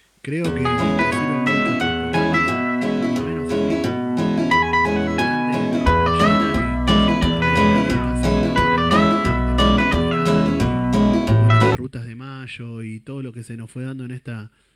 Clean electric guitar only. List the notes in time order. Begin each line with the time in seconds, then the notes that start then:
0.65 G#4
0.99 B4
1.12 C#5
1.47 E5
1.81 F#5
2.14 G#5
2.34 E5
4.51 B5
4.62 G#5
4.73 B5
4.85 G#5
4.96 F#5
5.07 E5
5.18 G#5
5.86 B4
6.06 D5
6.20 E5
6.88 D5
7.08 B4
7.21 D5
7.42 B4
8.56 B4
8.78 D5
8.91 E5
9.58 D5
9.78 B4
9.91 D5
10.11 E5
11.50 E5
11.61 B4